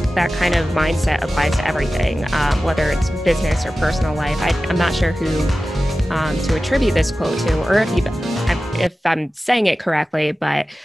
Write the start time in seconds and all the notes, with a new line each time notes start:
Already playing: F3 D#4 F4 G#4 C5 C6
0.04 F2 D#5, kick, closed hi-hat, shaker
0.18 high conga, low conga, shaker
0.29 F1 D#5, open hi-hat
0.43 F1 F4 G#4 C5 D#5, clap, closed hi-hat, shaker
0.54 F2 A#4, kick, clap, closed hi-hat, shaker
0.68 F4 G#4 C5 D#5, shaker
0.79 F1 D#4 F4 G#4 C5 G#5, open hi-hat, high conga
0.92 F1 D#4 F4 G#4 D#5, closed hi-hat, shaker
1.03 D#2 F#3 F#4 A#4 C5 C#5 F5, kick, closed hi-hat, shaker
1.19 shaker
1.28 D#1 F#4 A#4 C#5 D#5, open hi-hat, high conga
1.42 D#1, cross-stick, closed hi-hat, shaker
1.53 D#2 D#5, kick, clap, closed hi-hat
1.66 F4 F#4 A#4 C#5 D#5, shaker
1.78 D#1, open hi-hat, low conga
1.92 D#1, cross-stick, closed hi-hat, shaker
2.03 D#2, kick, closed hi-hat, shaker
2.17 low conga, shaker
2.27 D#1 F#4 A#4 C#5 F5, open hi-hat
2.41 D#1 F#4 A#4 C#5 D#5, closed hi-hat, shaker
2.52 D#2 C5, kick, clap, closed hi-hat, shaker
2.66 F#4 A#4 C#5 D#5, shaker
2.77 D#1 C#5, cross-stick, open hi-hat
2.91 D#1, closed hi-hat, shaker
3.02 D#2 F4 F#4 A#4 C#5, kick, closed hi-hat, shaker
3.16 shaker
3.26 D#1 F#4 A#4 C#5 D#5, open hi-hat, high conga
3.40 D#1, closed hi-hat, shaker
3.51 D#2 F#5, kick, clap, closed hi-hat, shaker
3.64 F#4 A#4 C#5 D#5 F#5, shaker
3.76 D#1, open hi-hat, low conga
3.90 D#1, cross-stick, closed hi-hat, shaker
4.01 D#2, kick, closed hi-hat, shaker
4.15 high conga, low conga, shaker
4.26 D#1, open hi-hat
4.39 D#1 F#4 A#4 C#5 D#5, clap, closed hi-hat, shaker
4.50 D#2 G#4, kick, clap, closed hi-hat, shaker
4.64 F#4 A#4 C#5 D#5, shaker
4.75 D#1 F4 F#4 A#4 C#5, open hi-hat, high conga
4.89 D#1 F4 F#4 A#4 D#5, closed hi-hat, shaker
5.00 F#2 C#4 D#4 G#4 A#4, kick, closed hi-hat, shaker
5.16 shaker
5.24 F#1 F#4 A#4 C5 C#5 D#5, open hi-hat, high conga
5.39 F#1, cross-stick, closed hi-hat, shaker
5.49 F#2, kick, clap, closed hi-hat, shaker
5.64 C#4 D#4 F#4 G#4 A#4 C#5 D#5, shaker
5.75 F#1 C#5, open hi-hat, low conga
5.89 F#1, cross-stick, closed hi-hat, shaker
5.99 F#2 A#4, kick, closed hi-hat, shaker
6.14 low conga, shaker
6.24 F#1 C#4 D#4 G#4 A#4 C5, open hi-hat
6.38 F#1 F#4 A#4 C#5 D#5, closed hi-hat, shaker
6.49 F#2, kick, clap, closed hi-hat, shaker
6.62 F#4 A#4 C#5 D#5, shaker
6.74 F#1 A#4, cross-stick, open hi-hat
6.88 F#1, closed hi-hat, shaker
6.98 A#1 G#3 C4 D#4 F4 G#4 C5, kick, closed hi-hat, shaker
7.13 shaker
7.23 A#2 G#4 A#4 C5 D#5, open hi-hat, high conga
7.37 A#2, cross-stick, closed hi-hat, shaker
7.49 A#1, kick, clap, closed hi-hat, shaker
7.61 C4 D#4 F4 G#4 A#4 C5 D#5, shaker
7.73 A#2, open hi-hat, low conga
7.87 A#2, cross-stick, closed hi-hat, high conga, shaker
7.97 A#1, kick, closed hi-hat, shaker
8.12 high conga, low conga, shaker
8.22 A#2 C4 D#4 F4 G#4, open hi-hat
8.36 A#2 C4 D#4 F4 G#4 A#4 C5 D#5, clap, closed hi-hat, shaker
8.47 A#1, kick, clap, closed hi-hat, shaker
8.61 G#4 A#4 C5 D#5, shaker
8.72 A#2 C4 D#4 F4 G#4, open hi-hat, high conga